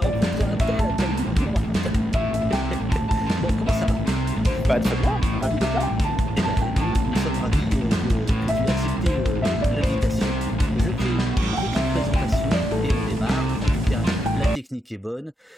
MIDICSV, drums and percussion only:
0, 0, Header, 1, 2, 480
1, 0, Start_track
1, 0, Key_signature, 0, "minor"
1, 0, Tempo, 384369
1, 756, Time_signature, 4, 2, 24, 8
1, 18174, End_track
2, 0, Start_track
2, 0, Title_t, "Drums"
2, 27, Note_on_c, 9, 42, 54
2, 28, Note_on_c, 9, 36, 76
2, 151, Note_off_c, 9, 42, 0
2, 153, Note_off_c, 9, 36, 0
2, 274, Note_on_c, 9, 42, 73
2, 281, Note_on_c, 9, 38, 102
2, 398, Note_off_c, 9, 42, 0
2, 406, Note_off_c, 9, 38, 0
2, 506, Note_on_c, 9, 42, 56
2, 508, Note_on_c, 9, 36, 64
2, 631, Note_off_c, 9, 42, 0
2, 633, Note_off_c, 9, 36, 0
2, 746, Note_on_c, 9, 42, 75
2, 748, Note_on_c, 9, 36, 92
2, 871, Note_off_c, 9, 42, 0
2, 873, Note_off_c, 9, 36, 0
2, 988, Note_on_c, 9, 36, 74
2, 991, Note_on_c, 9, 42, 62
2, 1113, Note_off_c, 9, 36, 0
2, 1116, Note_off_c, 9, 42, 0
2, 1228, Note_on_c, 9, 42, 77
2, 1235, Note_on_c, 9, 38, 93
2, 1353, Note_off_c, 9, 42, 0
2, 1360, Note_off_c, 9, 38, 0
2, 1467, Note_on_c, 9, 42, 56
2, 1592, Note_off_c, 9, 42, 0
2, 1705, Note_on_c, 9, 42, 77
2, 1706, Note_on_c, 9, 36, 99
2, 1830, Note_off_c, 9, 42, 0
2, 1831, Note_off_c, 9, 36, 0
2, 1948, Note_on_c, 9, 36, 79
2, 1953, Note_on_c, 9, 42, 54
2, 2073, Note_off_c, 9, 36, 0
2, 2078, Note_off_c, 9, 42, 0
2, 2178, Note_on_c, 9, 42, 76
2, 2185, Note_on_c, 9, 38, 93
2, 2303, Note_off_c, 9, 42, 0
2, 2310, Note_off_c, 9, 38, 0
2, 2428, Note_on_c, 9, 42, 57
2, 2429, Note_on_c, 9, 36, 70
2, 2553, Note_off_c, 9, 42, 0
2, 2554, Note_off_c, 9, 36, 0
2, 2658, Note_on_c, 9, 42, 72
2, 2670, Note_on_c, 9, 36, 97
2, 2783, Note_off_c, 9, 42, 0
2, 2795, Note_off_c, 9, 36, 0
2, 2922, Note_on_c, 9, 42, 57
2, 3047, Note_off_c, 9, 42, 0
2, 3155, Note_on_c, 9, 42, 69
2, 3162, Note_on_c, 9, 38, 91
2, 3279, Note_off_c, 9, 42, 0
2, 3287, Note_off_c, 9, 38, 0
2, 3411, Note_on_c, 9, 42, 52
2, 3536, Note_off_c, 9, 42, 0
2, 3645, Note_on_c, 9, 36, 105
2, 3654, Note_on_c, 9, 42, 75
2, 3770, Note_off_c, 9, 36, 0
2, 3779, Note_off_c, 9, 42, 0
2, 3884, Note_on_c, 9, 36, 81
2, 3894, Note_on_c, 9, 42, 56
2, 4009, Note_off_c, 9, 36, 0
2, 4019, Note_off_c, 9, 42, 0
2, 4116, Note_on_c, 9, 42, 74
2, 4123, Note_on_c, 9, 38, 100
2, 4240, Note_off_c, 9, 42, 0
2, 4248, Note_off_c, 9, 38, 0
2, 4362, Note_on_c, 9, 36, 70
2, 4366, Note_on_c, 9, 42, 56
2, 4487, Note_off_c, 9, 36, 0
2, 4491, Note_off_c, 9, 42, 0
2, 4606, Note_on_c, 9, 36, 100
2, 4615, Note_on_c, 9, 42, 77
2, 4731, Note_off_c, 9, 36, 0
2, 4740, Note_off_c, 9, 42, 0
2, 4846, Note_on_c, 9, 42, 63
2, 4847, Note_on_c, 9, 36, 79
2, 4971, Note_off_c, 9, 42, 0
2, 4972, Note_off_c, 9, 36, 0
2, 5083, Note_on_c, 9, 42, 78
2, 5091, Note_on_c, 9, 38, 90
2, 5208, Note_off_c, 9, 42, 0
2, 5215, Note_off_c, 9, 38, 0
2, 5337, Note_on_c, 9, 42, 56
2, 5462, Note_off_c, 9, 42, 0
2, 5556, Note_on_c, 9, 42, 77
2, 5563, Note_on_c, 9, 36, 96
2, 5681, Note_off_c, 9, 42, 0
2, 5688, Note_off_c, 9, 36, 0
2, 5806, Note_on_c, 9, 36, 76
2, 5806, Note_on_c, 9, 42, 56
2, 5931, Note_off_c, 9, 36, 0
2, 5931, Note_off_c, 9, 42, 0
2, 6050, Note_on_c, 9, 42, 75
2, 6058, Note_on_c, 9, 38, 97
2, 6175, Note_off_c, 9, 42, 0
2, 6183, Note_off_c, 9, 38, 0
2, 6287, Note_on_c, 9, 36, 70
2, 6292, Note_on_c, 9, 42, 54
2, 6412, Note_off_c, 9, 36, 0
2, 6417, Note_off_c, 9, 42, 0
2, 6529, Note_on_c, 9, 36, 88
2, 6532, Note_on_c, 9, 42, 70
2, 6654, Note_off_c, 9, 36, 0
2, 6657, Note_off_c, 9, 42, 0
2, 6775, Note_on_c, 9, 42, 61
2, 6900, Note_off_c, 9, 42, 0
2, 7006, Note_on_c, 9, 42, 69
2, 7014, Note_on_c, 9, 38, 98
2, 7131, Note_off_c, 9, 42, 0
2, 7139, Note_off_c, 9, 38, 0
2, 7249, Note_on_c, 9, 42, 51
2, 7374, Note_off_c, 9, 42, 0
2, 7489, Note_on_c, 9, 36, 106
2, 7491, Note_on_c, 9, 42, 70
2, 7613, Note_off_c, 9, 36, 0
2, 7616, Note_off_c, 9, 42, 0
2, 7728, Note_on_c, 9, 36, 79
2, 7733, Note_on_c, 9, 42, 51
2, 7852, Note_off_c, 9, 36, 0
2, 7858, Note_off_c, 9, 42, 0
2, 7955, Note_on_c, 9, 42, 73
2, 7963, Note_on_c, 9, 38, 93
2, 8080, Note_off_c, 9, 42, 0
2, 8088, Note_off_c, 9, 38, 0
2, 8205, Note_on_c, 9, 36, 69
2, 8208, Note_on_c, 9, 42, 53
2, 8330, Note_off_c, 9, 36, 0
2, 8333, Note_off_c, 9, 42, 0
2, 8446, Note_on_c, 9, 42, 70
2, 8448, Note_on_c, 9, 36, 98
2, 8571, Note_off_c, 9, 42, 0
2, 8573, Note_off_c, 9, 36, 0
2, 8678, Note_on_c, 9, 42, 63
2, 8687, Note_on_c, 9, 36, 73
2, 8803, Note_off_c, 9, 42, 0
2, 8811, Note_off_c, 9, 36, 0
2, 8935, Note_on_c, 9, 42, 68
2, 8943, Note_on_c, 9, 38, 101
2, 9060, Note_off_c, 9, 42, 0
2, 9067, Note_off_c, 9, 38, 0
2, 9169, Note_on_c, 9, 42, 54
2, 9294, Note_off_c, 9, 42, 0
2, 9402, Note_on_c, 9, 42, 75
2, 9404, Note_on_c, 9, 36, 96
2, 9527, Note_off_c, 9, 42, 0
2, 9529, Note_off_c, 9, 36, 0
2, 9631, Note_on_c, 9, 42, 64
2, 9641, Note_on_c, 9, 36, 72
2, 9756, Note_off_c, 9, 42, 0
2, 9766, Note_off_c, 9, 36, 0
2, 9879, Note_on_c, 9, 42, 85
2, 9887, Note_on_c, 9, 38, 102
2, 10004, Note_off_c, 9, 42, 0
2, 10012, Note_off_c, 9, 38, 0
2, 10114, Note_on_c, 9, 42, 62
2, 10119, Note_on_c, 9, 36, 72
2, 10239, Note_off_c, 9, 42, 0
2, 10244, Note_off_c, 9, 36, 0
2, 10334, Note_on_c, 9, 42, 78
2, 10355, Note_on_c, 9, 36, 98
2, 10458, Note_off_c, 9, 42, 0
2, 10480, Note_off_c, 9, 36, 0
2, 10590, Note_on_c, 9, 42, 62
2, 10715, Note_off_c, 9, 42, 0
2, 10832, Note_on_c, 9, 42, 72
2, 10839, Note_on_c, 9, 38, 97
2, 10956, Note_off_c, 9, 42, 0
2, 10964, Note_off_c, 9, 38, 0
2, 11091, Note_on_c, 9, 42, 57
2, 11216, Note_off_c, 9, 42, 0
2, 11314, Note_on_c, 9, 42, 76
2, 11319, Note_on_c, 9, 36, 107
2, 11439, Note_off_c, 9, 42, 0
2, 11444, Note_off_c, 9, 36, 0
2, 11561, Note_on_c, 9, 36, 78
2, 11565, Note_on_c, 9, 42, 50
2, 11686, Note_off_c, 9, 36, 0
2, 11690, Note_off_c, 9, 42, 0
2, 11802, Note_on_c, 9, 42, 74
2, 11809, Note_on_c, 9, 38, 98
2, 11927, Note_off_c, 9, 42, 0
2, 11934, Note_off_c, 9, 38, 0
2, 12043, Note_on_c, 9, 36, 70
2, 12044, Note_on_c, 9, 42, 55
2, 12168, Note_off_c, 9, 36, 0
2, 12169, Note_off_c, 9, 42, 0
2, 12282, Note_on_c, 9, 36, 101
2, 12291, Note_on_c, 9, 42, 76
2, 12407, Note_off_c, 9, 36, 0
2, 12416, Note_off_c, 9, 42, 0
2, 12513, Note_on_c, 9, 42, 58
2, 12521, Note_on_c, 9, 36, 75
2, 12638, Note_off_c, 9, 42, 0
2, 12646, Note_off_c, 9, 36, 0
2, 12748, Note_on_c, 9, 42, 71
2, 12756, Note_on_c, 9, 38, 93
2, 12873, Note_off_c, 9, 42, 0
2, 12881, Note_off_c, 9, 38, 0
2, 13002, Note_on_c, 9, 42, 55
2, 13127, Note_off_c, 9, 42, 0
2, 13240, Note_on_c, 9, 42, 75
2, 13243, Note_on_c, 9, 36, 103
2, 13365, Note_off_c, 9, 42, 0
2, 13368, Note_off_c, 9, 36, 0
2, 13482, Note_on_c, 9, 36, 73
2, 13490, Note_on_c, 9, 42, 58
2, 13607, Note_off_c, 9, 36, 0
2, 13615, Note_off_c, 9, 42, 0
2, 13730, Note_on_c, 9, 38, 53
2, 13855, Note_off_c, 9, 38, 0
2, 13969, Note_on_c, 9, 38, 70
2, 14094, Note_off_c, 9, 38, 0
2, 14197, Note_on_c, 9, 36, 101
2, 14199, Note_on_c, 9, 49, 95
2, 14322, Note_off_c, 9, 36, 0
2, 14323, Note_off_c, 9, 49, 0
2, 14444, Note_on_c, 9, 46, 52
2, 14569, Note_off_c, 9, 46, 0
2, 14681, Note_on_c, 9, 46, 62
2, 14689, Note_on_c, 9, 38, 102
2, 14806, Note_off_c, 9, 46, 0
2, 14814, Note_off_c, 9, 38, 0
2, 14931, Note_on_c, 9, 46, 48
2, 15056, Note_off_c, 9, 46, 0
2, 15156, Note_on_c, 9, 36, 100
2, 15161, Note_on_c, 9, 46, 65
2, 15281, Note_off_c, 9, 36, 0
2, 15286, Note_off_c, 9, 46, 0
2, 15388, Note_on_c, 9, 46, 51
2, 15391, Note_on_c, 9, 36, 72
2, 15513, Note_off_c, 9, 46, 0
2, 15516, Note_off_c, 9, 36, 0
2, 15622, Note_on_c, 9, 46, 70
2, 15630, Note_on_c, 9, 38, 109
2, 15747, Note_off_c, 9, 46, 0
2, 15755, Note_off_c, 9, 38, 0
2, 15875, Note_on_c, 9, 46, 50
2, 16000, Note_off_c, 9, 46, 0
2, 16109, Note_on_c, 9, 46, 67
2, 16113, Note_on_c, 9, 36, 95
2, 16234, Note_off_c, 9, 46, 0
2, 16237, Note_off_c, 9, 36, 0
2, 16361, Note_on_c, 9, 46, 59
2, 16486, Note_off_c, 9, 46, 0
2, 16595, Note_on_c, 9, 46, 64
2, 16602, Note_on_c, 9, 38, 95
2, 16720, Note_off_c, 9, 46, 0
2, 16727, Note_off_c, 9, 38, 0
2, 16850, Note_on_c, 9, 46, 55
2, 16975, Note_off_c, 9, 46, 0
2, 16987, Note_on_c, 9, 38, 32
2, 17080, Note_on_c, 9, 36, 106
2, 17100, Note_on_c, 9, 46, 77
2, 17112, Note_off_c, 9, 38, 0
2, 17205, Note_off_c, 9, 36, 0
2, 17225, Note_off_c, 9, 46, 0
2, 17318, Note_on_c, 9, 36, 75
2, 17330, Note_on_c, 9, 46, 57
2, 17443, Note_off_c, 9, 36, 0
2, 17455, Note_off_c, 9, 46, 0
2, 17568, Note_on_c, 9, 46, 79
2, 17576, Note_on_c, 9, 38, 106
2, 17693, Note_off_c, 9, 46, 0
2, 17701, Note_off_c, 9, 38, 0
2, 17807, Note_on_c, 9, 46, 56
2, 17932, Note_off_c, 9, 46, 0
2, 18035, Note_on_c, 9, 36, 105
2, 18044, Note_on_c, 9, 46, 77
2, 18160, Note_off_c, 9, 36, 0
2, 18169, Note_off_c, 9, 46, 0
2, 18174, End_track
0, 0, End_of_file